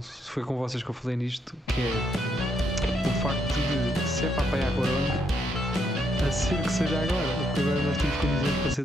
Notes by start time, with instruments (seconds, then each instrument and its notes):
1.68 fingered electric bass B1, distorted electric guitar B2 F#3 B3, kick, open hi-hat
1.92 fingered electric bass B1, distorted electric guitar B2 F#3, lead electric guitar A4
2.13 fingered electric bass A2, distorted electric guitar B2 F#3, snare, open hi-hat
2.18 lead electric guitar B4
2.38 fingered electric bass B1, distorted electric guitar B2 F#3, lead electric guitar D5
2.59 fingered electric bass F#1, distorted electric guitar B2 F#3, kick, open hi-hat
2.82 distorted electric guitar B2 F#3, kick
2.96 lead electric guitar E5
3.04 fingered electric bass A1, distorted electric guitar B2 F#3, snare, open hi-hat
3.27 distorted electric guitar B2 F#3, lead electric guitar D5
3.49 fingered electric bass B1, distorted electric guitar B2 F#3 B3, kick, open hi-hat
3.54 lead electric guitar D5
3.72 distorted electric guitar B2 F#3
3.95 fingered electric bass E2, distorted electric guitar B2 F#3, lead electric guitar C#5, snare, open hi-hat
4.18 fingered electric bass B1, distorted electric guitar B2 F#3
4.39 fingered electric bass G1, distorted electric guitar B2 F#3, lead electric guitar B4, kick, open hi-hat
4.62 distorted electric guitar B2 F#3, kick
4.83 fingered electric bass F#1, distorted electric guitar F#2, lead electric guitar C#5, snare, open hi-hat
4.87 distorted electric guitar C#3 F#3
5.09 fingered electric bass F#1, distorted electric guitar F#2 C#3
5.29 fingered electric bass B1, distorted electric guitar B2 F#3 B3, kick, open hi-hat
5.52 fingered electric bass B1, distorted electric guitar B2 F#3, lead electric guitar A4
5.74 fingered electric bass A2, distorted electric guitar B2 F#3, lead electric guitar B4, snare, open hi-hat
5.97 fingered electric bass B1, distorted electric guitar B2 F#3, lead electric guitar D5
6.19 fingered electric bass F#1, distorted electric guitar B2 F#3, kick, open hi-hat
6.42 distorted electric guitar B2 F#3, kick
6.51 lead electric guitar E5
6.64 fingered electric bass A1, distorted electric guitar B2 F#3, snare, open hi-hat
6.86 distorted electric guitar B2 F#3, lead electric guitar D5
7.09 fingered electric bass B1, distorted electric guitar B2 F#3 B3, lead electric guitar D5, kick, open hi-hat
7.33 distorted electric guitar B2 F#3
7.55 fingered electric bass E2, distorted electric guitar B2 F#3, lead electric guitar C#5, snare, open hi-hat
7.78 fingered electric bass E2, distorted electric guitar B2 F#3
7.99 fingered electric bass D2, distorted electric guitar D3 A3 D4, lead electric guitar B4, kick, open hi-hat
8.22 distorted electric guitar D3 A3, kick
8.43 fingered electric bass E1, distorted electric guitar E2 B2 E3, lead electric guitar C#5, snare, open hi-hat
8.68 fingered electric bass C#2, distorted electric guitar E2 B2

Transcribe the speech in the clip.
se foi com vocês que eu falei nisto, que é o facto de se é para apanhar corona, a ser que seja agora, porque agora nós temos condições para ser